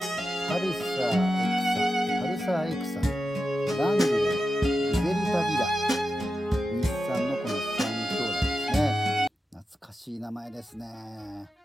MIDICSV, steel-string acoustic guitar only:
0, 0, Header, 1, 2, 480
1, 0, Start_track
1, 0, Key_signature, -5, "major"
1, 0, Tempo, 634921
1, 842, Time_signature, 6, 3, 24, 8
1, 7012, End_track
2, 0, Start_track
2, 0, Title_t, "Steel-string acoustic guitar"
2, 0, Program_c, 0, 25
2, 0, Note_on_c, 0, 53, 60
2, 0, Note_on_c, 0, 56, 45
2, 10, Note_on_c, 0, 68, 39
2, 130, Note_on_c, 0, 61, 45
2, 361, Note_off_c, 0, 56, 0
2, 364, Note_on_c, 0, 56, 43
2, 601, Note_off_c, 0, 61, 0
2, 604, Note_on_c, 0, 61, 42
2, 839, Note_off_c, 0, 53, 0
2, 842, Note_on_c, 0, 54, 60
2, 893, Note_off_c, 0, 68, 0
2, 1080, Note_off_c, 0, 56, 0
2, 1083, Note_on_c, 0, 58, 43
2, 1324, Note_on_c, 0, 68, 45
2, 1561, Note_off_c, 0, 61, 0
2, 1564, Note_on_c, 0, 61, 44
2, 1796, Note_off_c, 0, 58, 0
2, 1805, Note_on_c, 0, 58, 39
2, 2045, Note_off_c, 0, 61, 0
2, 2048, Note_on_c, 0, 61, 41
2, 2287, Note_off_c, 0, 54, 0
2, 2291, Note_on_c, 0, 49, 59
2, 2335, Note_off_c, 0, 58, 0
2, 2336, Note_off_c, 0, 61, 0
2, 2533, Note_on_c, 0, 56, 42
2, 2769, Note_off_c, 0, 68, 0
2, 2772, Note_on_c, 0, 68, 44
2, 3017, Note_on_c, 0, 61, 44
2, 3252, Note_off_c, 0, 56, 0
2, 3255, Note_on_c, 0, 56, 42
2, 3488, Note_off_c, 0, 61, 0
2, 3497, Note_on_c, 0, 61, 45
2, 3730, Note_on_c, 0, 41, 64
2, 3732, Note_off_c, 0, 49, 0
2, 3781, Note_off_c, 0, 61, 0
2, 3967, Note_off_c, 0, 56, 0
2, 3970, Note_on_c, 0, 56, 45
2, 4209, Note_off_c, 0, 68, 0
2, 4212, Note_on_c, 0, 68, 48
2, 4449, Note_on_c, 0, 60, 49
2, 4686, Note_off_c, 0, 56, 0
2, 4689, Note_on_c, 0, 56, 43
2, 4916, Note_off_c, 0, 60, 0
2, 4925, Note_on_c, 0, 60, 45
2, 5161, Note_on_c, 0, 53, 66
2, 5167, Note_off_c, 0, 41, 0
2, 5213, Note_off_c, 0, 60, 0
2, 5400, Note_off_c, 0, 56, 0
2, 5403, Note_on_c, 0, 56, 49
2, 5643, Note_off_c, 0, 68, 0
2, 5646, Note_on_c, 0, 68, 47
2, 5885, Note_on_c, 0, 61, 48
2, 6123, Note_off_c, 0, 56, 0
2, 6126, Note_on_c, 0, 56, 46
2, 6360, Note_off_c, 0, 61, 0
2, 6363, Note_on_c, 0, 61, 42
2, 6602, Note_off_c, 0, 53, 0
2, 6605, Note_on_c, 0, 44, 62
2, 6845, Note_off_c, 0, 56, 0
2, 6848, Note_off_c, 0, 61, 0
2, 6848, Note_on_c, 0, 61, 46
2, 7012, Note_off_c, 0, 44, 0
2, 7012, Note_off_c, 0, 61, 0
2, 7012, Note_off_c, 0, 68, 0
2, 7012, End_track
0, 0, End_of_file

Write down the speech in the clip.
パルサーエクサ。パルサーエクサ。ラングレーリベルタビラ。日産のこの3兄弟ですね。懐かしい名前ですね、